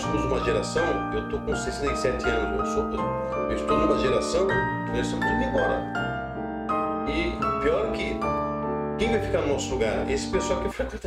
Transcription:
\new Staff \with { instrumentName = "Grand piano" } { \time 2/4 \key g \minor \tempo 4 = 81 << { <d'' bes'' d'''>8 <ees'' ees'''>8 <g'' d''' g'''>4 | <f'' f'''>8 <ees'' ees'''>8 <f'' f'''>8 <ees'' ees'''>8 | <c'' a'' c'''>8 <d'' d'''>8 <ees'' c''' ees'''>8 <d'' d'''>8 | <bes'' g''' bes'''>4 <a'' a'''>8 <g'' g'''>8 |
<f'' f'''>4 <ees'' c''' ees'''>8 r8 | <e'' cis''' e'''>4 <d'' a'' d'''>8 <a' a''>8 | <g' d'' g''>4 r8 <d'' bes'' d'''>8 | } \\ { bes,,8 <bes d' g'>8 <bes d' g'>8 <bes d' g'>8 | c,8 <a ees' g'>8 <a ees' g'>8 <a ees' g'>8 | c,8 <a d' fis'>8 <a d' fis'>8 <a d' fis'>8 | bes,,8 <bes d' g'>8 <bes d' g'>8 <bes d' g'>8 |
c,8 <a ees' g'>8 <a ees' g'>8 <a ees' g'>8 | cis,8 <a e' g'>8 d,8 <a c' fis'>8 | <g,, g,>8 <g bes d'>8 <g bes d'>8 <g bes d'>8 | } >> }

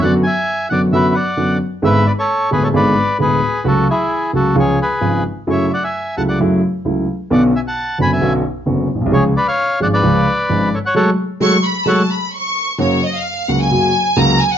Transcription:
<<
  \new Staff \with { instrumentName = "Violin section" } { \time 4/4 \key fis \minor \tempo 4 = 132 r1 | r1 | r1 | r1 |
r1 | r1 | r4 cis'''8 b''8 a''8 b''8 cis'''4 | \key fis \major cis''8 dis''16 eis''8. fis''16 gis''4~ gis''16 ais''8 gis''16 fis''16 | }
  \new Staff \with { instrumentName = "Bandoneon" } { \time 4/4 \key fis \minor <d'' fis''>8 <e'' gis''>4 <d'' fis''>8 <b' e''>8 <d'' fis''>4 r8 | <b' e''>8 <b' d''>16 <a' cis''>8. <gis' b'>16 <a' cis''>16 <b' d''>4 <gis' b'>4 | <fis' a'>8 <e' gis'>4 <fis' a'>8 <gis' cis''>8 <gis' b'>4 r8 | <cis'' e''>8 <d'' fis''>16 <e'' gis''>8. <fis'' a''>16 <d'' fis''>8 r4. r16 |
<d'' fis''>8 <e'' gis''>16 <fis'' a''>8. <gis'' b''>16 <e'' gis''>8 r4. r16 | <gis' cis''>8 <b' d''>16 <cis'' eis''>8. <d'' fis''>16 <b' d''>4.~ <b' d''>16 <a' cis''>16 <cis'' fis''>16 | <a' cis'' fis''>8 r8 <a' cis'' fis''>8 r8 <a' cis'' fis''>8 r4. | \key fis \major r1 | }
  \new Staff \with { instrumentName = "Grand piano" } { \clef bass \time 4/4 \key fis \minor <fis, d fis b fis'>8 r4 <fis, d fis b fis'>8 <fis, d fis b fis'>8 r8 <fis, d fis b fis'>8 r8 | <gis,, gis, d gis b gis'>8 r4 <d,, d, d gis b gis'>8 <gis,, gis, d gis b gis'>8 r8 <d,, d, d gis b gis'>8 r8 | <cis, cis fis a fis'>8 r4 <cis, cis fis a fis'>8 <cis, cis eis gis eis'>8 r8 <gis,, gis, cis eis gis eis'>8 r8 | <fis, cis fis a e'>8 r4 <cis, cis fis a e'>8 <fis, cis fis a e'>8 r8 <cis, cis fis a e'>8 r8 |
<b,, b, d b cis' fis'>8 r4 <fis,, fis, d b cis' fis'>8 <b,, b, d b cis' fis'>8 r8 <fis,, fis, d b cis' fis'>8 r32 ais,,32 b,,32 bis,,32 | <cis, cis eis gis cis' gis'>8 r4 <gis,, gis, eis gis cis' gis'>8 <cis, cis eis gis cis' gis'>8 r8 <gis,, gis, eis gis cis' gis'>8 r8 | <fis gis a>8 r8 <fis gis a>8 r8 <fis gis a>8 r4. | \key fis \major <fis, cis fis ais fis'>8 r4 <cis, cis fis ais fis'>8 <fis, cis fis ais fis'>8 r8 <cis, cis fis ais fis'>8 r8 | }
>>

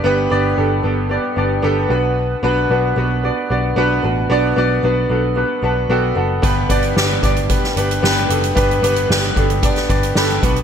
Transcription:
<<
  \new Staff \with { instrumentName = "Upright piano" } { \time 4/4 \key g \major \tempo 4 = 113 <b d' g' b'>8 <b d' g' d''>8 <b d' g' a'>8 <b d' g' a'>8 <b d' g' d''>8 <b d' g' d''>8 <b d' g' a'>8 <b d' fis' b'>8~ | <b d' fis' b'>8 <b d' fis' b'>8 <b d' fis' b'>8 <b d' fis' b'>8 <b d' fis' d''>8 <b d' fis' d''>8 <b d' fis' b'>8 <b d' fis' b'>8 | <b d' fis' d''>8 <b d' fis' d''>8 <b d' fis' b'>8 <b d' fis' a'>8 <b d' fis' b'>8 <b d' fis' b' a''>8 <b d' fis' a' g''>8 <b d' fis' a' fis''>8 | <b d' g' b'>8 <b d' g' d''>8 <b d' g' d''>8 <b d' g' d''>8 <b d' g' b'>8 <b d' g' b'>8 <b d' g' b'>8 <b d' g' a'>8 |
<b d' g' b'>8 <b d' g' b'>8 <b d' g' b'>8 <b d' g' a'>8 <b d' g' d''>8 <b d' g' d''>8 <b d' g' a' b''>8 <b d' fis' b' fis''>8 | }
  \new Staff \with { instrumentName = "Upright piano" } { \clef bass \time 4/4 \key g \major g,4. r2 b,8~ | b,4 r2 r8 b,8~ | b,4 r2. | g,4. r2 r8 |
g,4. r2 b,8 | }
  \new Staff \with { instrumentName = "Picked electric bass" } { \clef bass \time 4/4 \key g \major g,,8 g,,8 g,,8 g,,8. r16 g,,8 g,,8 b,,8~ | b,,8 b,,8 b,,8 b,,8. r16 b,,8 b,,8 a,,8 | b,,8 b,,8 b,,8 b,,8. r16 b,,8 b,,8 fis,,8 | g,,8 g,,8 g,,8 g,,8. r16 g,,8 g,,8 fis,,8 |
g,,8 g,,8 g,,8 g,,8. r16 g,,8 g,,8 b,,8 | }
  \new DrumStaff \with { instrumentName = "Drums" } \drummode { \time 4/4 r4 r4 r4 r4 | r4 r4 r4 r4 | r4 r4 r4 r4 | <hh bd>8 <hh bd>16 hh16 sn8 <hh bd>16 hh16 <hh bd>16 sn16 hh16 hh16 sn16 hh16 hh16 hh16 |
<hh bd>16 hh16 hh16 hh16 sn16 hh16 <hh bd>16 hh16 <hh bd>16 <hh sn>16 <hh bd>16 hh16 sn16 hh16 <hh bd>16 hh16 | }
>>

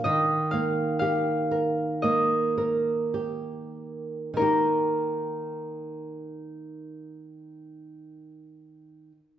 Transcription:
<<
  \new Staff \with { instrumentName = "Harp" } { \time 4/4 \key ees \major \tempo 4 = 48 ees''8 f''8 f''4 ees''4. r8 | bes'1 | }
  \new Staff \with { instrumentName = "Nylon-string guitar" } { \time 4/4 \key ees \major ees8 bes8 g'8 bes'8 bes8 bes'8 g'4 | <ees bes ees' g'>1 | }
>>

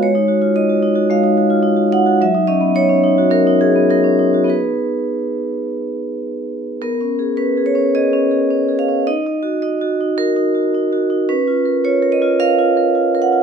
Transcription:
\new Staff \with { instrumentName = "Vibraphone" } { \time 4/4 \key b \lydian \tempo 4 = 108 << { cis''4 dis''4 eis''4. fis''8 | e''8 dis''8 cis''4 ais'8 gis'8 ais'4 | b'2. r4 | ais'4 b'8 cis''8 dis''4. eis''8 |
dis''4 dis''4 ais'2 | b'4 cis''8 dis''8 eis''4. fis''8 | } \\ { gis16 dis'16 fis'16 eis'16 dis'16 fis'16 dis'16 fis'16 gis16 dis'16 fis'16 eis'16 dis'16 fis'16 dis'16 fis'16 | fis16 dis'16 cis'16 b16 dis'16 cis'16 dis'16 fis'16 cis'16 dis'16 cis'16 b16 dis'16 cis'16 dis'16 fis'16 | <b dis' gis'>1 | \tuplet 3/2 { b8 cis'8 gis'8 cis'8 gis'8 cis'8 gis'8 cis'8 gis'8 cis'8 gis'8 cis'8 } |
\tuplet 3/2 { dis'8 dis'8 fis'8 dis'8 fis'8 dis'8 fis'8 dis'8 fis'8 dis'8 fis'8 dis'8 } | \tuplet 3/2 { cis'8 eis'8 ais'8 eis'8 ais'8 eis'8 ais'8 eis'8 ais'8 eis'8 ais'8 eis'8 } | } >> }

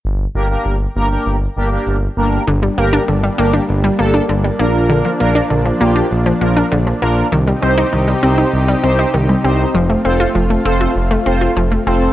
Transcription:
<<
  \new Staff \with { instrumentName = "Analog polysynth" } { \time 4/4 \key g \minor \tempo 4 = 99 r8 <bes d' g' bes'>16 <bes d' g' bes'>8 r16 <bes d' g' bes'>16 <bes d' g' bes'>8 r16 <bes d' g' bes'>16 <bes d' g' bes'>8 r16 <bes d' g' bes'>8 | r8 <bes d' g' bes'>8 r8 <bes d' g' bes'>8 r8 <bes d' g' a'>8 r8 <bes d' f' bes'>8~ | <bes d' f' bes'>16 r16 <bes d' f' bes'>8 r8 <bes d' f' g'>8 r8 <bes d' f' bes'>8 r8 <bes d' f' bes'>8 | r8 <c' ees' g' c''>8 r8 <c' ees' g' c''>8 r8 <c' ees' g' c''>8 r8 <c' ees' g' c''>8 |
r8 <c' f' a' c''>8 r8 <c' f' a' c''>8 r8 <c' f' a' c''>8 r8 <c' f' a' c''>8 | }
  \new Staff \with { instrumentName = "Analog synth pad" } { \time 4/4 \key g \minor << { r1 | <bes d'>1~ | <bes d'>1 | <c ees' g'>1 |
f'1 | } \\ { r1 | g2.~ g8 f8~ | f1 | c'1 |
a1 | } >> }
  \new Staff \with { instrumentName = "Synth arpeggio sound" } { \time 4/4 \key g \minor r1 | d16 g16 bes16 d'16 d16 g16 bes16 d'16 r16 g16 bes16 d'16 d16 g16 bes16 r16 | d16 f16 bes16 d'16 d16 f16 bes16 d'16 r16 f16 bes16 d'16 d16 f16 bes16 r16 | ees16 g16 c'16 ees'16 ees16 g16 c'16 ees'16 r16 g16 c'16 ees'16 ees16 g16 c'16 r16 |
f16 a16 c'16 f'16 f16 a16 c'16 f'16 r16 a16 c'16 f'16 f16 a16 c'16 r16 | }
  \new Staff \with { instrumentName = "Analog synth bass" } { \clef bass \time 4/4 \key g \minor g,,8 g,,8 g,,8 g,,8 g,,8 g,,8 g,,8 g,,8 | g,,8 g,,8 g,,8 g,,8 g,,8 g,,8 g,,8 bes,,8~ | bes,,8 bes,,8 bes,,8 bes,,8 bes,,8 bes,,8 bes,,8 bes,,8 | c,8 c,8 c,8 c,8 c,8 c,8 c,8 c,8 |
f,,8 f,,8 f,,8 f,,8 f,,8 f,,8 f,,8 f,,8 | }
>>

